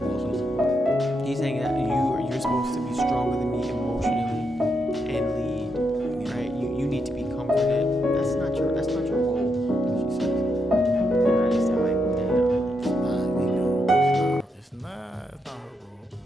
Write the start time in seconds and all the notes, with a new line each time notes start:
Already playing: B2 F#3 C#4 B4 C#5
0.05 D#4
0.33 F#4
0.59 C#4 D#5
0.85 C#3 E5
1.14 C#4
1.38 D#4
1.64 E4 F#5
1.90 C#5 G#5
2.18 D#4
2.44 B2 B5
2.73 D#3
2.98 C#4 F#5
3.26 F#4
3.52 D#4
3.79 C#4
4.04 A#2 F#5
4.31 D#3
4.60 D#4 D#5
4.88 F#4
5.14 D#4 C#5
5.44 D#3
5.74 B2 B4
6.04 D#3
6.36 C#4
6.63 F#4
6.92 D#4
7.21 C#4
7.49 C#3 D#5
7.76 E3
8.03 E3 C#4 D#4 C#5
8.31 C#4
8.57 E3 C#4 D#4 A#4
8.87 E3
9.12 B2 B4
9.39 B3
9.69 F#3 C#4 D#4
9.94 F#3
10.21 F#3 C#4 D#4
10.47 B3
10.71 A#2 D#5
10.99 F#3
11.11 B4
11.25 F#3 A#3 D#4 C#5
11.51 A#3
11.76 F#3 A#3 D#4 A#4
12.05 F#3
12.29 B2 B4
12.85 F#3 C#4 D#4
13.10 F#3
13.35 F#3 C#4 D#4
13.64 B3
13.89 C#3 F#5
14.16 E3